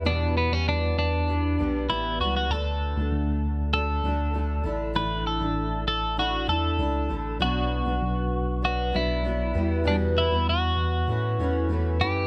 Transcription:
X:1
M:4/4
L:1/16
Q:1/4=98
K:Edor
V:1 name="Clean electric guitar"
D2 B, C D2 D6 E2 F F | A8 A8 | B2 A4 A2 F2 A6 | F8 F2 E6 |
D2 E2 F8- F2 G2 |]
V:2 name="Steel-string acoustic guitar"
[E,,B,,E,G,B,F]3 [E,G,B,F]4- [E,G,B,F] [E,G,B,F]2 [E,G,B,F]2 [E,G,B,F]2 [E,G,B,F]2 | [D,A,DF]3 [A,DF]4- [A,DF] [D,A,DF]2 [D,A,DF]2 [D,A,DF]2 [D,A,DE]2 | [A,,D,A,DE]3 [A,DE]4- [A,DE] [D,A,DE]2 [D,A,DE]2 [A,DE]2 [D,A,DE]2 | [B,,F,B,DF]3 [B,DF]4- [B,DF] [F,B,DF]2 [F,B,DF]2 [F,B,DF]2 [E,G,B,F]2 |
[E,,B,,E,G,B,F]3 [E,G,B,F]4- [E,G,B,F] [E,A,CE]2 [E,A,CE]2 [E,A,CE]2 [E,A,CE]2 |]
V:3 name="Tine electric piano" clef=bass
E,,3 E,,3 E,,4 B,,,2 A,,,2 C,,2 | D,,3 D,, D,,6 D,,4 A,,,2 | A,,,3 A,,,3 A,,,4 E,,2 C,,2 A,,,2 | B,,,3 B,,, B,,,6 B,,,4 E,,2 |
E,,3 E,,3 E,,2 A,,2 E,,2 E,,2 F,,2 |]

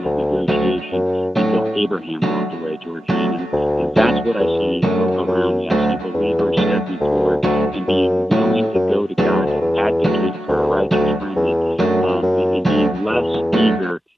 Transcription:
X:1
M:4/4
L:1/16
Q:"Swing 16ths" 1/4=69
K:D
V:1 name="Clean electric guitar"
z2 [F,A,DF]2 z2 [F,A,DF]2 z2 [F,A,DF]2 z2 [F,A,DF]2 | z2 [F,A,DF]2 z2 [F,A,DF]2 z2 [F,A,DF]2 z2 [F,A,DF]2 | z2 [F,A,DF]2 z2 [F,A,DF]2 z2 [F,A,DF]2 z2 [F,A,DF]2 | z2 [F,A,DF]2 z2 [F,A,DF]2 z2 [F,A,DF]2 z2 [F,A,DF]2 |]
V:2 name="Bassoon" clef=bass
D,,2 D,, z F,,2 A,,2 z8 | D,,2 D,, z E,,2 F,,2 F,,2 D,, z E,,3 z | D,,2 D,, z F,,2 A,,2 F,, z E,, D,, E,,3 z | D,,2 D,, z E,,2 F,,2 F,,2 D,, z E,,3 z |]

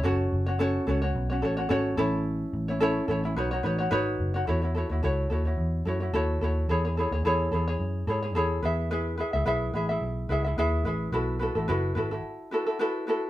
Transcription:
X:1
M:4/4
L:1/16
Q:"Swing 16ths" 1/4=108
K:F#dor
V:1 name="Ukulele"
[CFAc]3 [CFc] [CFAc]2 [CFAc] [CFc]2 [CFc] [CFAc] [CFc] [CFAc]2 [CEAc]2- | [CEAc]3 [CEc] [CEAc]2 [CEAc] [CEc] [DFBc] [DFc] [DFBc] [DFc] [DFBc]3 [DFc] | [EFAc] [EFc] [EFAc] [EFc] [EFAc]2 [EFAc] [EFc]3 [EFAc] [EFc] [EFAc]2 [EFAc]2 | [EGAc] [EGc] [EGAc] [EGc] [EGAc]2 [EGAc] [EGc]3 [EGAc] [EGc] [EGAc]2 [EGBe]2 |
[EGBe]2 [EGBe] [EGe] [EGBe]2 [EGBe] [EGe]3 [EGBe] [EGe] [EGBe]2 [EGBe]2 | [EFAB]2 [EFAB] [EFA] [EFAB]2 [EFAB] [EFA]3 [EFAB] [EFA] [EFAB]2 [EFAB]2 |]
V:2 name="Picked electric bass" clef=bass
F,,,2 F,,,4 C,,2 B,,,2 A,,,2 G,,,2 A,,,2- | A,,,2 A,,,4 A,,,2 B,,,2 A,,,2 G,,,2 F,,,2 | E,,3 D,, C,,2 D,,2 E,,2 F,,2 D,,2 D,,2 | E,,3 D,, E,,2 E,,2 F,,2 G,,2 E,,2 E,,2- |
E,,3 C,, B,,,2 A,,,2 B,,,2 C,,2 D,,2 A,,,2 | B,,,3 A,,, F,,,2 G,,,2 z8 |]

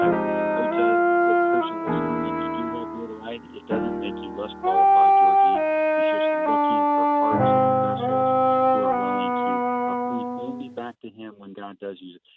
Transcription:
X:1
M:4/4
L:1/8
Q:"Swing" 1/4=66
K:Eb
V:1 name="Alto saxophone"
E F2 =E4 z | z2 G2 E2 D2 | C C2 =B,4 z |]
V:2 name="Grand piano" clef=bass
[F,,F,A,Ge]4 [=E,,=E,^A,D^G]4 | [E,,E,G,Fd]8 | [A,,C,A,=E_G=B]8 |]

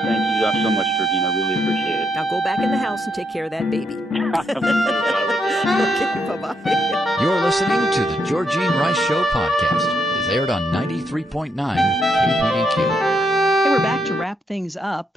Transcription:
X:1
M:4/4
L:1/16
Q:"Swing 16ths" 1/4=118
K:Gmix
V:1 name="Harmonica"
g16- | g12 z4 | z4 f2 d _B d B G2 G4 | z4 g2 d _B d B G2 G4 |
z2 d _B d d B d d B d2 d4- | d4 z8 g2 e g | e d c d c A G8- G2 |]
V:2 name="Clean electric guitar"
[A,DFB]2 z2 [A,DFB]2 z6 [A,DFB]2 [DFB]2 | z4 [A,DFB]2 z6 [A,DFB]2 [DFB]2 | [A,DFB]2 z2 [A,DFB]2 z6 [A,DFB]2 [DFB]2 | [G,DE_B]2 z2 [G,DEB]2 z6 [G,DEB]2 [DEB]2 |
[F,B,DA]2 z2 [F,B,DA]2 z6 [F,B,DA]2 [B,DA]2 | z4 [F,B,DA]2 z6 [F,B,DA]2 [B,DA]2 | [E,_B,DG]2 z2 [E,B,DG]2 z6 [E,B,DG]2 [B,DG]2 |]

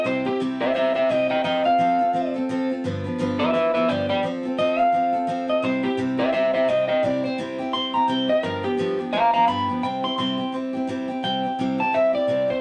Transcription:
X:1
M:4/4
L:1/8
Q:"Swing" 1/4=172
K:C
V:1 name="Clean electric guitar"
c G z [ce] [ce] [ce] [_eg] [eg] | [_eg] f4 z3 | z3 [Be] [Be] [Be] [dg] [dg] | z2 _e f4 e |
c G z [ce] [ce] [ce] [_eg] [eg] | d c z2 c' _b g _e | _B G2 z [f_b] [fb] =b2 | g c' c'2 z4 |
g3 a e d2 c |]
V:2 name="Steel-string acoustic guitar"
[C,G,CEG] [CEG] [C,G,CEG] [CEG] [G,CEG] [CEG] [C,G,CEG] [CEG] | [F,CFA] [CFA] [F,CFA] [CFA] [F,CFA] [CFA] [F,CFA] [CFA] | [G,,D,F,B,DB] [F,B,DB] [G,,D,F,B,DB] [F,B,DB] [F,B,DB] [F,B,DB] [G,,D,F,B,DB] [F,B,DB] | [F,CFA] [CFA] [F,CFA] [CFA] [F,CFA] [CFA] [F,CFA] [CFA] |
[C,G,CEG] [CEG] [C,G,CEG] [CEG] [G,CEG] [CEG] [C,G,CEG] [CEG] | [C,G,CEG] [CEG] [C,G,CEG] [CEG] [G,CEG] [CEG] [C,G,CEG] [CEG] | [G,,D,F,B,DG] [F,B,DG] [G,,D,F,B,DG] [F,B,DG] [F,B,DG] [F,B,DG] [G,,D,F,B,DG] [F,B,DG] | [C,G,CEG] [CEG] [C,G,CEG] [CEG] [G,CEG] [CEG] [C,G,CEG] [CEG] |
[C,G,CEG] [CEG] [C,G,CEG] [CEG] [G,CEG] [CEG] [C,G,CEG] [CEG] |]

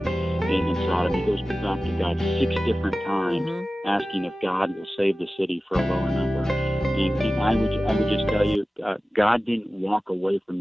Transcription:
X:1
M:4/4
L:1/16
Q:"Swing 16ths" 1/4=84
K:C
V:1 name="Clean electric guitar"
c2 B4 A2 G6 B2 | _B6 G8 z2 | E4 c2 c2 d6 c2 |]
V:2 name="Steel-string acoustic guitar" clef=bass
[E,,B,,E,G,G]2 [E,G,B,G]2 [E,,B,,E,G,B,G]2 [E,G,B,G]2 [E,G,B,G]2 [E,G,B,G]2 [E,,B,,E,G,B,G]4 | z16 | [C,E,G,DG]2 [G,DG]2 [C,E,G,DG]2 [G,DG]2 [E,G,DG]2 [G,DG]2 [E,G,DG]4 |]
V:3 name="Fingered electric bass" clef=bass
E,,3 E,,3 B,,,4 E,,6 | z16 | C,,6 C,,4 G,,,2 B,,,2 G,,,2 |]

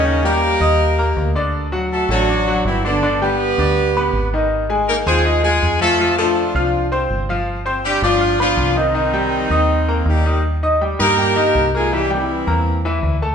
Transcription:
X:1
M:4/4
L:1/8
Q:1/4=162
K:Cm
V:1 name="Grand piano"
[E,Ee] [G,Gg]2 [Eee']2 [B,Bb]2 [D,Dd]- | [D,Dd] [^F,^F^f]2 [=A,=A=a] [Ddd'] [F,Ff]2 [D,Dd] | [D,Dd] [G,Gg]2 [Ddd']2 [=B,=B=b]2 [E,Ee]- | [E,Ee] [A,Aa]2 [Ccc'] [Eee'] [A,Aa]2 [F,Ff] |
[F,Ff] [=A,=A=a]2 [Fff']2 [Ccc']2 [F,Ff]- | [F,Ff] [Ccc']2 [Ddd'] [Fff'] [=B,=B=b]2 [E,Ee] | [E,Ee] [G,Gg]2 [Eee']2 [B,Bb]2 [E,Ee] | z [Eee'] [G,Gg] [E,Ee] [G,Gg] [E,Ee]2 [B,Bb] |
[=E,=E=e] [G,Gg]2 [B,Bb]2 [E,Ee]2 [=A,=A=a] |]
V:2 name="Horn section"
[_D,B,_D] [B,GB]6 z | z2 [=A,^F=A] [^F,DF]3 [=E,C=E] [D,=B,D]- | [D,=B,D] [B,G=B]6 z | z2 [B,EB] [A,FA]2 [A,FA]2 [=A,F=A]- |
[=A,F=A] [F,DF]2 [F,DF]2 z3 | z2 [G,DG] [F,DF]2 [F,DF]2 [E,CE]- | [E,CE]6 [G,EG]2 | z3 [B,GB]4 [A,FA] |
[G,=EG] [=E,CE]4 z3 |]
V:3 name="Fingered electric bass" clef=bass
E,,3 E,,3 D,,2- | D,,3 =A,,,3 G,,,2- | G,,,3 D,,3 A,,,2- | A,,,3 E,,3 F,,2- |
F,,3 C,,3 G,,,2- | G,,,3 G,,,3 C,,2- | C,,3 E,,3 E,,2- | E,,3 G,,3 C,,2- |
C,,3 =E,,3 D,,2 |]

